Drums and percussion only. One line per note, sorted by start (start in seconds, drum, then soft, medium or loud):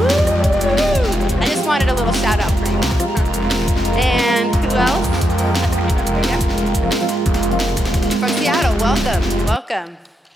0.01 snare soft
0.10 snare loud
0.10 closed hi-hat medium
0.18 kick loud
0.18 cross-stick medium
0.18 snare medium
0.18 cabasa soft
0.27 cross-stick medium
0.27 closed hi-hat medium
0.27 open hi-hat medium
0.27 cabasa medium
0.35 snare soft
0.44 kick loud
0.44 closed hi-hat medium
0.53 snare soft
0.53 cabasa soft
0.61 closed hi-hat medium
0.61 cabasa medium
0.70 snare soft
0.78 snare loud
0.78 closed hi-hat medium
0.87 cross-stick soft
0.87 cabasa soft
0.95 kick loud
0.95 closed hi-hat medium
0.95 cabasa medium
1.04 snare soft
1.12 closed hi-hat medium
1.21 snare soft
1.21 cabasa soft
1.29 kick medium
1.29 closed hi-hat medium
1.29 cabasa medium
1.38 cross-stick soft
1.46 snare loud
1.46 closed hi-hat medium
1.55 closed hi-hat soft
1.55 cabasa soft
1.63 closed hi-hat medium
1.63 open hi-hat medium
1.63 cabasa medium
1.80 kick loud
1.80 closed hi-hat medium
1.80 closed hi-hat loud
1.89 cabasa soft
1.97 closed hi-hat medium
1.97 cabasa medium
2.06 snare soft
2.14 snare loud
2.14 closed hi-hat medium
2.23 cross-stick soft
2.23 cabasa soft
2.31 kick medium
2.31 closed hi-hat medium
2.31 cabasa medium
2.40 snare soft
2.48 kick loud
2.48 closed hi-hat medium
2.57 snare medium
2.57 cabasa soft
2.66 snare loud
2.66 closed hi-hat medium
2.66 cabasa medium
2.74 snare soft
2.83 snare loud
2.83 closed hi-hat medium
2.91 kick loud
2.91 cross-stick medium
2.91 snare medium
2.91 cabasa soft
3.00 cross-stick medium
3.00 closed hi-hat medium
3.00 open hi-hat medium
3.00 cabasa medium
3.08 snare soft
3.17 kick loud
3.17 closed hi-hat medium
3.25 snare soft
3.25 cabasa soft
3.34 closed hi-hat medium
3.34 cabasa medium
3.42 snare soft
3.51 snare loud
3.51 closed hi-hat medium
3.59 cross-stick soft
3.59 cabasa soft
3.68 kick loud
3.68 closed hi-hat medium
3.68 cabasa medium
3.76 snare soft
3.85 closed hi-hat medium
3.93 snare soft
3.93 cabasa soft
4.02 kick medium
4.02 closed hi-hat medium
4.02 cabasa medium
4.11 cross-stick soft
4.19 snare loud
4.19 closed hi-hat medium
4.28 closed hi-hat soft
4.28 cabasa soft
4.36 closed hi-hat medium
4.36 open hi-hat medium
4.36 cabasa medium
4.53 kick loud
4.53 closed hi-hat medium
4.62 cabasa soft
4.70 closed hi-hat medium
4.70 cabasa medium
4.79 snare soft
4.87 snare loud
4.87 closed hi-hat medium
4.96 cross-stick soft
4.96 cabasa soft
5.04 kick medium
5.04 closed hi-hat medium
5.04 closed hi-hat loud
5.04 cabasa medium
5.13 snare soft
5.21 kick loud
5.21 closed hi-hat medium
5.30 snare medium
5.30 cabasa soft
5.38 closed hi-hat medium
5.38 open hi-hat medium
5.38 cabasa medium
5.47 snare soft
5.55 snare loud
5.55 closed hi-hat medium
5.64 kick loud
5.64 cross-stick medium
5.64 snare medium
5.64 cabasa soft
5.72 cross-stick medium
5.72 closed hi-hat medium
5.72 open hi-hat medium
5.72 cabasa medium
5.81 snare soft
5.90 kick loud
5.90 closed hi-hat medium
5.98 snare soft
5.98 cabasa soft
6.07 closed hi-hat medium
6.07 cabasa medium
6.15 snare soft
6.24 snare loud
6.24 closed hi-hat loud
6.24 closed hi-hat medium
6.32 cross-stick soft
6.32 cabasa soft
6.41 kick loud
6.41 closed hi-hat medium
6.41 closed hi-hat loud
6.41 cabasa medium
6.49 snare soft
6.58 closed hi-hat medium
6.66 snare medium
6.66 cabasa soft
6.75 kick medium
6.75 closed hi-hat loud
6.75 closed hi-hat medium
6.75 cabasa medium
6.83 cross-stick soft
6.92 snare loud
6.92 closed hi-hat medium
7.00 closed hi-hat soft
7.00 cabasa soft
7.09 snare loud
7.09 closed hi-hat medium
7.09 open hi-hat medium
7.09 cabasa medium
7.17 snare medium
7.26 kick loud
7.26 closed hi-hat medium
7.34 snare loud
7.34 closed hi-hat medium
7.34 cabasa soft
7.43 snare medium
7.43 closed hi-hat loud
7.43 cabasa medium
7.51 closed hi-hat medium
7.60 snare loud
7.60 closed hi-hat medium
7.68 cross-stick soft
7.68 cabasa soft
7.77 kick medium
7.77 snare loud
7.77 closed hi-hat medium
7.77 closed hi-hat loud
7.77 cabasa medium
7.85 snare soft
7.85 snare loud
7.85 closed hi-hat medium
7.94 kick loud
7.94 snare loud
7.94 closed hi-hat medium
8.02 snare loud
8.02 closed hi-hat medium
8.02 cabasa soft
8.11 snare medium
8.11 closed hi-hat loud
8.11 open hi-hat medium
8.11 cabasa medium
8.20 snare soft
8.28 snare loud
8.28 snare medium
8.28 closed hi-hat medium
8.37 snare medium
8.37 cabasa soft
8.45 closed hi-hat medium
8.45 open hi-hat medium
8.45 cabasa medium
8.54 snare soft
8.54 snare medium
8.62 kick loud
8.62 closed hi-hat loud
8.62 closed hi-hat medium
8.71 snare soft
8.71 cabasa soft
8.79 closed hi-hat medium
8.79 cabasa medium
8.88 snare soft
8.96 snare loud
8.96 closed hi-hat medium
9.05 cross-stick soft
9.05 cabasa soft
9.13 kick loud
9.13 closed hi-hat medium
9.13 closed hi-hat loud
9.13 cabasa medium
9.22 snare soft
9.30 closed hi-hat medium
9.39 snare soft
9.39 cabasa soft
9.47 kick medium
9.47 closed hi-hat medium
9.47 cabasa medium